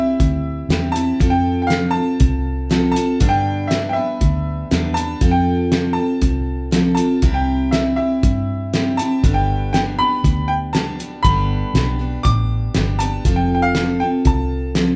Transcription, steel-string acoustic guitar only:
0.00 0.69 C4 soft
0.00 0.70 E4 soft
0.00 0.70 G4 medium
0.70 0.95 G3 medium
0.70 0.95 C4 medium
0.70 0.94 E4 medium
0.70 0.93 G4 medium
0.94 1.19 C4 soft
0.94 1.20 E4 soft
0.94 1.20 G4 medium
1.20 1.69 F3 medium
1.20 1.70 C4 medium
1.20 1.70 F4 medium
1.20 1.71 A4 medium
1.70 1.96 F3 medium
1.70 1.96 C4 medium
1.70 1.95 F4 medium
1.70 1.94 A4 medium
1.95 2.69 C4 soft
1.95 2.70 F4 soft
1.95 2.70 A4 medium
2.69 2.95 F3 medium
2.69 2.95 C4 medium
2.69 2.95 F4 medium
2.69 2.94 A4 medium
2.95 3.20 C4 soft
2.95 3.21 F4 soft
2.95 3.21 A4 medium
3.20 3.71 G2 medium
3.20 3.71 D3 medium
3.20 3.69 G3 medium
3.20 3.69 B3 medium
3.20 3.70 D4 medium
3.20 3.71 B4 medium
3.70 3.96 G3 medium
3.70 3.95 B3 medium
3.70 3.95 D4 medium
3.70 3.94 B4 medium
3.95 4.70 G3 soft
3.95 4.71 B3 soft
3.95 4.71 D4 soft
3.95 4.71 B4 medium
4.71 4.96 G3 medium
4.71 4.96 B3 medium
4.71 4.95 D4 medium
4.71 4.94 B4 medium
4.96 5.21 G3 soft
4.96 5.22 B3 soft
4.96 5.22 D4 medium
4.96 5.21 B4 medium
5.21 5.70 F3 medium
5.21 5.72 C4 medium
5.21 5.71 F4 medium
5.21 5.72 A4 medium
5.72 5.97 F3 medium
5.72 5.97 C4 medium
5.72 5.97 F4 medium
5.72 5.96 A4 medium
5.97 6.71 C4 soft
5.97 6.71 F4 soft
5.97 6.72 A4 medium
6.71 6.97 F3 medium
6.71 6.98 C4 medium
6.71 6.97 F4 medium
6.71 6.96 A4 medium
6.97 7.22 C4 soft
6.97 7.23 F4 soft
6.97 7.22 A4 medium
7.23 7.73 C3 medium
7.23 7.72 G3 medium
7.23 7.72 C4 medium
7.23 7.72 E4 medium
7.23 7.73 G4 medium
7.72 7.98 G3 medium
7.72 7.98 C4 medium
7.72 7.97 E4 medium
7.72 7.96 G4 medium
7.97 8.73 C4 soft
7.97 8.73 E4 soft
7.97 8.75 G4 soft
8.73 8.98 G3 medium
8.73 8.99 C4 medium
8.73 8.99 E4 medium
8.73 8.97 G4 medium
8.98 9.24 C4 soft
8.98 9.24 E4 soft
8.98 9.23 G4 medium
9.23 9.74 G2 medium
9.23 9.74 D3 medium
9.23 9.73 G3 medium
9.23 9.73 B3 medium
9.23 9.74 D4 medium
9.23 9.74 G4 medium
9.74 9.99 G3 medium
9.74 9.98 B3 medium
9.74 9.98 D4 medium
9.74 9.97 G4 medium
9.99 10.72 G3 soft
9.99 10.72 B3 soft
9.99 10.72 D4 soft
9.99 10.74 G4 medium
10.73 10.99 G3 medium
10.73 10.99 B3 medium
10.73 10.98 D4 medium
10.73 10.97 G4 medium
10.99 11.23 G3 soft
10.99 11.24 B3 soft
10.99 11.24 D4 medium
10.99 11.24 G4 medium
11.24 11.74 G2 medium
11.24 11.75 D3 medium
11.24 11.74 G3 medium
11.24 11.74 B3 medium
11.24 11.74 D4 medium
11.24 11.75 G4 medium
11.75 12.00 G3 medium
11.75 11.99 B3 medium
11.75 11.99 D4 medium
11.75 11.98 G4 medium
11.99 12.74 G3 soft
11.99 12.74 B3 soft
11.99 12.75 D4 medium
11.99 12.75 G4 medium
12.75 13.00 G3 medium
12.75 13.00 B3 medium
12.75 13.00 D4 medium
12.75 12.99 G4 medium
13.00 13.25 G3 soft
13.00 13.26 B3 medium
13.00 13.26 D4 medium
13.00 13.25 G4 medium
13.26 13.74 F3 medium
13.26 13.75 C4 medium
13.26 13.76 F4 medium
13.26 13.76 A4 medium
13.76 14.01 F3 medium
13.76 14.01 C4 medium
13.76 14.01 F4 medium
13.76 14.00 A4 medium
14.01 14.75 C4 soft
14.01 14.76 F4 soft
14.01 14.76 A4 medium
14.76 14.96 F3 medium
14.76 14.96 C4 medium
14.76 14.96 F4 medium
14.76 14.96 A4 medium

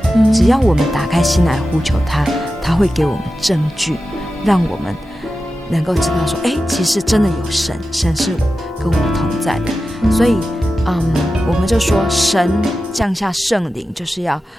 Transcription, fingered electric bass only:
0.05 0.37 D2 loud
0.63 0.77 C2 medium
1.00 muted fingered electric bass stroke soft
1.17 1.80 D2 loud
1.90 2.22 C2 medium
2.65 3.01 B1 medium
5.98 6.29 D2 medium
6.56 6.70 E2 medium
7.09 7.99 D2 medium
8.21 muted fingered electric bass stroke soft
8.40 8.54 C2 medium
8.78 8.92 D2 medium
8.94 9.26 G1 medium
9.53 9.66 A1 medium
9.90 muted fingered electric bass stroke soft
10.05 10.37 G1 medium
10.79 muted fingered electric bass stroke soft
11.00 11.14 B1 medium
11.17 11.34 D#2 medium
11.36 11.50 D#2 medium
11.53 11.85 D#2 medium
11.91 12.22 D2 medium
12.48 12.62 E2 medium

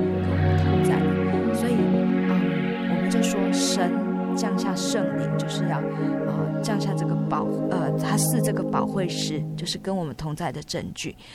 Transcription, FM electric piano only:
0.00 0.55 F#3 medium
0.00 0.55 C#4 medium
0.00 0.55 D#4 medium
0.00 0.55 F#4 medium
0.73 1.19 F#3 medium
0.73 1.19 C#4 medium
0.73 1.19 D#4 medium
0.73 1.19 F#4 medium
1.33 1.68 F#3 medium
1.33 1.68 C#4 medium
1.33 1.68 D#4 medium
1.33 1.68 F#4 medium
1.79 1.94 F#3 medium
1.79 1.93 C#4 medium
1.79 1.94 D#4 medium
1.79 1.93 F#4 medium
1.94 2.18 A#3 medium
1.94 2.18 C#4 medium
1.94 2.18 F#4 loud

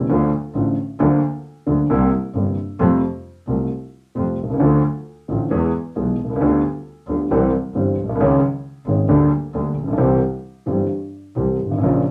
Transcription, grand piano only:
0.10 0.28 D2 medium
0.10 0.28 D3 medium
0.10 0.29 F3 medium
0.10 0.29 A3 medium
0.10 0.29 F4 medium
0.55 0.74 A1 medium
0.55 0.74 A2 medium
0.55 0.74 D3 soft
0.55 0.74 F3 soft
0.55 0.74 A3 soft
0.55 0.74 F4 medium
1.00 1.19 D2 medium
1.00 1.19 D3 medium
1.00 1.19 F3 medium
1.00 1.19 A#3 medium
1.00 1.19 F4 medium
1.66 1.86 D2 medium
1.66 1.86 D3 medium
1.66 1.85 F3 soft
1.66 1.86 A#3 soft
1.66 1.86 F4 soft
1.90 2.08 C2 medium
1.90 2.09 C3 medium
1.90 2.08 G3 medium
1.90 2.08 A#3 medium
1.90 2.09 E4 medium
2.35 2.54 G1 soft
2.35 2.54 G2 soft
2.35 2.54 C3 soft
2.35 2.54 G3 soft
2.35 2.54 A#3 soft
2.35 2.54 E4 soft
2.80 2.99 F2 medium
2.80 2.99 C3 medium
2.80 2.99 F3 medium
2.80 2.99 G3 medium
2.80 2.99 A3 medium
2.80 2.99 F4 medium
3.47 3.67 C2 medium
3.47 3.67 C3 soft
3.47 3.67 G3 soft
3.47 3.67 A3 soft
3.47 3.67 F4 soft
4.15 4.35 F2 soft
4.15 4.34 C3 soft
4.15 4.35 F3 soft
4.15 4.34 G3 soft
4.15 4.35 A3 soft
4.15 4.35 F4 soft
4.43 4.49 B1 soft
4.50 4.56 C2 medium
4.50 4.60 C#2 medium
4.60 4.80 D2 medium
4.60 4.80 D3 medium
4.60 4.80 F3 medium
4.60 4.80 A3 medium
4.60 4.80 F4 medium
5.28 5.48 A1 medium
5.28 5.48 A2 soft
5.28 5.48 D3 soft
5.28 5.48 F3 soft
5.28 5.48 A3 soft
5.28 5.48 F4 soft
5.50 5.70 E2 medium
5.50 5.70 E3 medium
5.50 5.70 G#3 medium
5.50 5.70 B3 medium
5.50 5.70 G#4 medium
5.96 6.15 B1 soft
5.96 6.15 B2 medium
5.96 6.15 E3 soft
5.96 6.15 G#3 soft
5.96 6.15 B3 soft
5.96 6.15 G#4 soft
6.24 6.30 B1 soft
6.30 6.36 C2 medium
6.36 6.41 C#2 medium
6.41 6.60 D2 medium
6.41 6.60 D3 medium
6.41 6.60 G3 medium
6.41 6.60 B3 medium
6.41 6.60 F4 medium
7.09 7.27 D2 medium
7.09 7.27 D3 soft
7.09 7.27 G3 soft
7.09 7.27 B3 soft
7.09 7.27 F4 soft
7.31 7.49 C2 medium
7.31 7.50 C3 medium
7.31 7.49 E3 medium
7.31 7.49 G3 medium
7.31 7.50 C4 medium
7.31 7.49 G4 medium
7.75 7.94 G1 medium
7.75 7.94 G2 medium
7.75 7.93 E3 soft
7.75 7.94 G3 soft
7.75 7.94 C4 soft
7.75 7.94 G4 medium
8.04 8.09 A#1 soft
8.09 8.14 B1 medium
8.15 8.20 C2 medium
8.20 8.39 C#2 medium
8.20 8.39 C#3 medium
8.20 8.38 D#3 medium
8.20 8.39 G#3 medium
8.20 8.39 C#4 medium
8.20 8.39 G#4 medium
8.88 9.06 G#1 medium
8.88 9.06 G#2 medium
8.88 9.06 D#3 soft
8.88 9.06 G#3 soft
8.88 9.06 C#4 soft
8.88 9.06 G#4 soft
9.09 9.28 D2 medium
9.09 9.28 D3 medium
9.09 9.28 G3 medium
9.09 9.28 A#3 medium
9.09 9.28 G4 medium
9.55 9.74 D2 medium
9.55 9.74 D3 medium
9.55 9.74 G3 soft
9.55 9.74 A#3 soft
9.55 9.74 G4 soft
9.83 9.89 A1 soft
9.88 9.93 A#1 medium
9.92 9.99 B1 medium
9.98 10.18 C2 medium
9.98 10.18 C3 medium
9.98 10.17 E3 medium
9.98 10.18 G3 medium
9.98 10.17 C4 medium
9.98 10.18 G4 medium
10.66 10.86 G1 medium
10.66 10.86 G2 soft
10.66 10.86 E3 soft
10.66 10.86 G3 soft
10.66 10.86 C4 soft
10.66 10.86 G4 soft
11.36 11.55 C2 soft
11.36 11.55 C3 soft
11.36 11.55 E3 soft
11.36 11.55 G3 soft
11.36 11.55 C4 soft
11.36 11.55 G4 soft
11.66 11.71 G1 soft
11.71 11.76 G#1 medium
11.78 11.83 A1 medium
11.83 12.02 A#1 medium
11.83 12.01 A#2 medium
11.83 12.01 C#3 medium
11.83 12.02 F3 medium
11.83 12.01 A#3 medium
11.83 12.02 F4 medium

